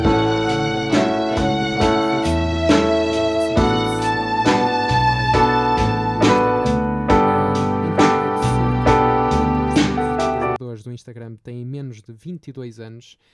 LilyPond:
<<
  \new Staff \with { instrumentName = "Violin section" } { \time 4/4 \key a \mixolydian \tempo 4 = 68 fis''4 e''8 fis''4 e''4. | fis''8 a''2. r8 | r1 | }
  \new Staff \with { instrumentName = "Grand piano" } { \time 4/4 \key a \mixolydian <a cis' e' a'>4 <a cis' e' fis'>4 <a cis' e' a'>4 <a cis' e' a'>4 | <b d' fis' a'>4 <b d' fis' b'>4 <b d' fis' a'>4 <b d' fis' a' b'>4 | <b d' g' a'>4 <b d' g' a'>4 <b d' g' a'>4 r16 <a' fis''>16 <g' e''>16 <fis' d''>16 | }
  \new Staff \with { instrumentName = "Grand piano" } { \clef bass \time 4/4 \key a \mixolydian a,4. r2 r8 | a,4. r2 r8 | g,4. r2 r8 | }
  \new Staff \with { instrumentName = "String section" } { \time 4/4 \key a \mixolydian << { r1 | r1 | <b, g'>1 | } \\ { r1 | r1 | a2 b2 | } >> }
  \new Staff \with { instrumentName = "Fingered electric bass" } { \clef bass \time 4/4 \key a \mixolydian a,,4. cis,4 e,4. | a,,4. b,,4 a,,4 d,8 | g,,4. b,,4 d,4. | }
  \new DrumStaff \with { instrumentName = "Drums" } \drummode { \time 4/4 <cymc bd>8 hh8 <hh sn>8 <hh bd>8 <hh bd>8 hh8 <hh sn>8 hh8 | <hh bd>8 hh8 <hh sn>8 <hh bd>8 <hh bd>8 <hh bd>8 <hh sn>8 hh8 | <hh bd>8 hh8 <hh sn>8 <hh bd>8 <hh bd>8 hh8 <hh sn>8 hh8 | }
>>